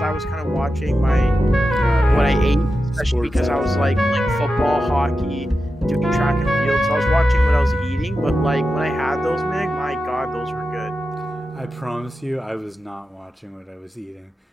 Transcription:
Already playing: upright bass F#2, trumpet G#4
0.14 muted upright bass stroke
0.24 upright bass F2
0.45 grand piano D#3 G#3 C#4 F#4 B4
0.56 upright bass D#2
0.86 upright bass B1, grand piano E3 A3 D4 G4
0.91 grand piano C5
1.07 grand piano D#3 G#3 C#4 F#4 B4, trumpet F#4
1.17 upright bass F#1
1.39 grand piano D#3 G#3 C#4 F#4 B4
1.47 upright bass A#1
1.53 trumpet C#5
1.71 trumpet B4
1.79 upright bass B1
1.83 trumpet A#4
2.03 trumpet G#4
2.09 upright bass G#1, grand piano D#3 G#3 C#4 F#4 B4
2.40 upright bass A#1
2.72 upright bass B1
3.03 upright bass C#2
3.22 muted upright bass stroke
3.34 upright bass D#2, grand piano F#3 B3 F4 A#4 D#5
3.53 trumpet F#4, muted upright bass stroke
3.65 upright bass F#2
3.95 upright bass G#2, trumpet C#5
4.17 trumpet B4
4.27 upright bass A#2, trumpet A#4
4.49 trumpet G#4
4.57 upright bass D#2, grand piano F#3 B3 F4 A#4 D#5
4.88 upright bass D#2
5.20 upright bass F#2
5.50 upright bass D#2
5.81 upright bass G#1, grand piano D#3 F#3 G#3 C#4 B4
6.04 trumpet F4
6.12 upright bass B1
6.44 upright bass A#1, trumpet C#5
6.67 trumpet C#5
6.75 upright bass G#1
6.96 trumpet B4
7.06 upright bass B1
7.37 upright bass C#2
7.67 upright bass F#2
7.97 upright bass A#2
8.16 grand piano F3 A#3 D#4 G#4 B4
8.25 grand piano D#2 D#3, upright bass D#2
8.29 grand piano F#3 C#4, trumpet F#4
8.33 grand piano F#4 G#4
8.61 grand piano C#5
8.68 grand piano F5
8.76 grand piano G#5
8.85 grand piano C#6
8.96 grand piano F6
9.06 grand piano G#6
9.18 grand piano C#7

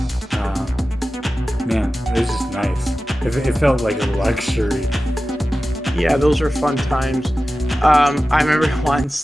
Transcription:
Already playing: ambient pad B3 F#4 D5
0.09 acid bass B1, open hi-hat, shaker
0.21 acid bass A3, closed hi-hat, shaker
0.32 acid bass B2, kick, clap, closed hi-hat, high conga, shaker
0.44 acid bass E3, cross-stick, shaker
0.55 acid bass B2, open hi-hat, high conga, shaker
0.67 acid bass B1, closed hi-hat, shaker
0.79 acid bass B2, kick, closed hi-hat, high conga, shaker
0.91 acid bass A3, shaker
1.02 cross-stick, open hi-hat, high conga, shaker
1.14 acid bass B3, closed hi-hat, shaker
1.25 acid bass B2, kick, clap, closed hi-hat, shaker
1.37 acid bass B2, high conga, shaker
1.48 acid bass B1, cross-stick, open hi-hat, shaker
1.60 acid bass A3, closed hi-hat, high conga, shaker
1.71 acid bass B2, kick, closed hi-hat, shaker
1.83 acid bass E3, high conga, shaker
1.94 acid bass B2, open hi-hat, shaker
2.06 acid bass B1, synth bell F#5, closed hi-hat, shaker
2.17 acid bass B2, synth bell F#5, kick, clap, closed hi-hat, high conga, shaker
2.29 acid bass A3, synth bell B5, cross-stick, shaker
2.40 open hi-hat, high conga, shaker
2.52 acid bass B3, closed hi-hat, shaker
2.63 acid bass B2, kick, closed hi-hat, high conga, shaker
2.75 acid bass B2, shaker
2.86 acid bass B1, open hi-hat, high conga, shaker
2.98 acid bass A3, closed hi-hat, shaker
3.09 acid bass B2, kick, clap, closed hi-hat, shaker
3.21 acid bass E3, cross-stick, high conga, shaker
3.32 acid bass B2, open hi-hat, shaker
3.44 acid bass B1, closed hi-hat, high conga, shaker
3.55 acid bass B2, kick, closed hi-hat, shaker
3.67 acid bass A3, high conga, shaker
3.78 open hi-hat, shaker
3.90 acid bass B3, closed hi-hat, shaker
4.01 acid bass B2, kick, clap, closed hi-hat, high conga, shaker
4.14 acid bass B2, cross-stick, shaker
4.25 acid bass B1, open hi-hat, high conga, shaker
4.37 acid bass A3, closed hi-hat, shaker
4.48 acid bass B2, kick, closed hi-hat, high conga, shaker
4.60 acid bass E3, shaker
4.71 acid bass B2, cross-stick, open hi-hat, high conga, shaker
4.83 acid bass B1, closed hi-hat, shaker
4.94 acid bass B2, kick, clap, closed hi-hat, shaker
5.06 acid bass A3, high conga, shaker
5.17 cross-stick, open hi-hat, shaker
5.29 acid bass B3, closed hi-hat, high conga, shaker
5.40 acid bass B2, kick, closed hi-hat, shaker
5.52 acid bass B2, snare, high conga, shaker
5.63 acid bass B1, snare, open hi-hat, shaker
5.75 acid bass A3, closed hi-hat, shaker
5.86 acid bass B2, kick, clap, closed hi-hat, high conga, shaker
5.98 acid bass E3, cross-stick, shaker
6.09 acid bass B2, open hi-hat, high conga, shaker
6.21 acid bass B1, closed hi-hat, shaker
6.32 acid bass B2, kick, closed hi-hat, high conga, shaker
6.44 acid bass A3, shaker
6.55 open hi-hat, high conga, shaker
6.67 acid bass B3, closed hi-hat, shaker
6.78 acid bass B2, kick, clap, closed hi-hat, shaker
6.90 acid bass B2, cross-stick, high conga, shaker
7.02 acid bass B1, open hi-hat, shaker
7.14 acid bass A3, closed hi-hat, high conga, shaker
7.25 acid bass B2, ambient pad E5, kick, closed hi-hat, shaker
7.37 acid bass E3, high conga, shaker
7.48 acid bass B2, open hi-hat, shaker
7.60 acid bass B1, closed hi-hat, shaker
7.71 acid bass B2, kick, clap, closed hi-hat, high conga, shaker
7.83 acid bass A3, cross-stick, shaker
7.94 open hi-hat, high conga, shaker
8.06 acid bass B3, closed hi-hat, shaker
8.17 acid bass B2, kick, closed hi-hat, high conga, shaker
8.29 acid bass B2, shaker
8.40 acid bass B2, cross-stick, open hi-hat, high conga, shaker
8.52 acid bass A3, closed hi-hat, shaker
8.63 acid bass B2, kick, clap, closed hi-hat, shaker
8.75 acid bass E3, high conga, shaker
8.86 acid bass B2, cross-stick, open hi-hat, shaker
8.98 acid bass B1, closed hi-hat, high conga, shaker

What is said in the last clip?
um, man, it was just nice. It, it felt like a luxury. Yeah, those were fun times. Um, I remember once.